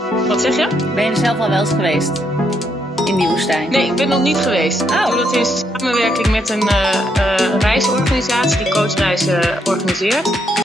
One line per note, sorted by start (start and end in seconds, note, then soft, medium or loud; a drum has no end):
0.00 0.80 G3 medium
0.00 2.39 F#4 medium
0.00 2.39 B4 medium
0.00 2.39 E5 medium
0.11 0.23 G3 medium
0.11 0.23 B3 medium
0.11 0.23 F#4 medium
0.11 0.23 A4 loud
0.25 0.45 G3 medium
0.25 0.45 B3 medium
0.25 0.45 F#4 medium
0.25 0.45 A4 medium
0.34 closed hi-hat medium
0.48 0.65 G3 medium
0.48 0.65 B3 medium
0.48 0.65 F#4 medium
0.48 0.65 A4 medium
0.71 0.88 D3 medium
0.71 0.88 F#3 medium
0.71 0.88 C#4 medium
0.71 0.88 E4 medium
0.71 closed hi-hat soft
0.80 2.39 D3 medium
0.80 closed hi-hat medium
1.16 1.25 D3 medium
1.16 1.25 F#3 medium
1.16 1.25 C#4 medium
1.16 1.25 E4 medium
1.16 closed hi-hat medium
1.25 closed hi-hat medium
1.48 1.62 D3 medium
1.48 1.62 F#3 medium
1.48 1.62 C#4 medium
1.48 1.62 E4 medium
1.70 1.84 D3 medium
1.70 1.84 F#3 medium
1.70 1.84 C#4 medium
1.70 1.84 E4 loud
1.70 closed hi-hat medium
1.93 2.07 D3 loud
1.93 2.07 F#3 medium
1.93 2.07 C#4 medium
1.93 2.07 E4 loud
2.16 closed hi-hat medium
2.39 2.53 F#3 medium
2.39 4.43 F#3 medium
2.39 2.53 A#3 medium
2.39 2.53 F4 medium
2.39 2.53 G#4 medium
2.46 4.43 F4 medium
2.53 closed hi-hat soft
2.60 4.43 A#4 medium
2.60 closed hi-hat medium
2.73 4.43 D#5 medium
2.98 3.07 F#3 medium
2.98 3.07 A#3 medium
2.98 3.07 F4 medium
2.98 3.07 G#4 medium
2.98 3.04 A#5 medium
2.98 closed hi-hat medium
3.07 3.16 A#5 medium
3.07 closed hi-hat medium
3.21 3.26 G#5 medium
3.30 3.49 F#3 medium
3.30 3.49 A#3 medium
3.30 3.49 F4 medium
3.30 3.49 G#4 loud
3.30 3.38 G#5 medium
3.52 closed hi-hat medium
3.75 3.87 F#3 loud
3.75 3.87 A#3 medium
3.75 3.87 F4 medium
3.75 3.87 G#4 loud
3.89 4.08 F#3 medium
3.89 4.08 A#3 medium
3.89 4.08 F4 medium
3.89 4.08 G#4 medium
3.98 closed hi-hat medium
4.12 4.29 F#3 medium
4.12 4.29 A#3 medium
4.12 4.29 F4 medium
4.12 4.29 G#4 medium
4.12 4.26 F#5 medium
4.34 4.52 C4 medium
4.34 4.52 E4 medium
4.34 4.52 B4 medium
4.34 4.52 D5 medium
4.34 closed hi-hat soft
4.43 6.25 C4 medium
4.43 closed hi-hat medium
4.64 9.66 F#4 medium
4.77 4.89 C4 medium
4.77 4.89 E4 medium
4.77 9.66 B4 medium
4.77 4.89 B4 medium
4.77 4.89 D5 medium
4.77 closed hi-hat medium
4.89 5.06 C6 medium
4.89 closed hi-hat medium
5.10 5.25 C4 medium
5.10 5.25 E4 medium
5.10 5.25 B4 medium
5.10 5.25 D5 medium
5.10 9.66 E5 medium
5.10 5.20 C6 medium
5.25 5.31 C6 medium
5.34 5.48 C4 medium
5.34 5.48 E4 medium
5.34 5.48 B4 medium
5.34 5.48 D5 loud
5.34 closed hi-hat medium
5.80 closed hi-hat medium
5.93 6.25 D6 medium
6.02 6.16 C4 medium
6.02 6.16 E4 medium
6.02 6.16 B4 medium
6.02 6.16 D5 medium
6.16 closed hi-hat soft
6.25 8.07 G3 medium
6.25 kick medium
6.25 clap soft
6.25 closed hi-hat medium
6.48 open hi-hat loud
6.62 6.71 G3 medium
6.62 6.71 B3 medium
6.62 6.71 F#4 medium
6.62 6.71 A4 medium
6.62 6.67 B5 medium
6.62 closed hi-hat medium
6.70 6.79 B5 medium
6.70 kick loud
6.70 clap soft
6.70 closed hi-hat medium
6.84 6.90 A5 medium
6.93 7.12 G3 medium
6.93 7.12 B3 medium
6.93 7.12 F#4 medium
6.93 7.12 A4 loud
6.93 7.02 A5 medium
6.93 open hi-hat medium
7.16 kick medium
7.16 clap soft
7.16 closed hi-hat medium
7.39 7.50 G3 loud
7.39 7.50 B3 medium
7.39 7.50 F#4 medium
7.39 7.50 A4 loud
7.39 open hi-hat loud
7.53 7.72 G3 medium
7.53 7.72 B3 medium
7.53 7.72 F#4 medium
7.53 7.72 A4 loud
7.61 kick medium
7.61 clap medium
7.61 closed hi-hat medium
7.75 7.93 G3 medium
7.75 7.93 B3 medium
7.75 7.93 F#4 medium
7.75 7.93 A4 medium
7.84 8.01 B5 medium
7.84 open hi-hat medium
7.98 8.15 D3 medium
7.98 8.15 F#3 medium
7.98 8.15 C#4 medium
7.98 8.15 E4 medium
7.98 closed hi-hat soft
8.07 9.66 D3 medium
8.07 kick medium
8.07 clap medium
8.07 closed hi-hat medium
8.30 open hi-hat loud
8.43 8.52 D3 medium
8.43 8.52 F#3 medium
8.43 8.52 C#4 medium
8.43 8.52 E4 loud
8.43 8.49 E5 medium
8.43 closed hi-hat medium
8.52 8.61 E5 medium
8.52 kick loud
8.52 clap medium
8.52 closed hi-hat medium
8.66 8.98 D5 medium
8.75 8.89 D3 medium
8.75 8.89 F#3 medium
8.75 8.89 C#4 medium
8.75 8.89 E4 medium
8.75 open hi-hat medium
8.98 9.12 D3 medium
8.98 9.12 F#3 medium
8.98 9.12 C#4 medium
8.98 9.12 E4 loud
8.98 kick medium
8.98 clap medium
8.98 closed hi-hat medium
9.20 9.34 D3 loud
9.20 9.34 F#3 medium
9.20 9.34 C#4 medium
9.20 9.34 E4 loud
9.20 open hi-hat loud
9.43 kick loud
9.43 clap medium
9.43 closed hi-hat medium
9.66 9.80 F#3 medium
9.66 10.62 F#3 medium
9.66 9.80 A#3 medium
9.66 9.80 F4 medium
9.66 9.80 G#4 loud
9.66 open hi-hat medium
9.80 10.62 D#5 medium
9.80 closed hi-hat soft
9.85 10.62 F4 medium
9.89 kick loud
9.89 clap medium
9.89 closed hi-hat medium
10.11 10.62 A#4 medium
10.11 clap medium
10.11 open hi-hat loud
10.25 10.34 F#3 medium
10.25 10.34 A#3 medium
10.25 10.34 F4 medium
10.25 10.34 G#4 loud
10.25 10.31 A#5 medium
10.25 closed hi-hat medium
10.34 kick loud
10.34 clap medium
10.34 closed hi-hat medium
10.48 10.54 G#5 medium
10.57 10.62 F#3 medium
10.57 10.62 A#3 medium
10.57 10.62 F4 medium
10.57 10.62 G#4 loud
10.57 10.62 G#5 medium
10.57 clap medium
10.57 open hi-hat medium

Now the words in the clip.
Wat zeg je? Ben je er zelf al wel eens geweest? In die woestijn? Nee, ik ben nog niet geweest. Want oh. Ik doe dat in samenwerking met een uh, uh, reisorganisatie die coachreizen organiseert.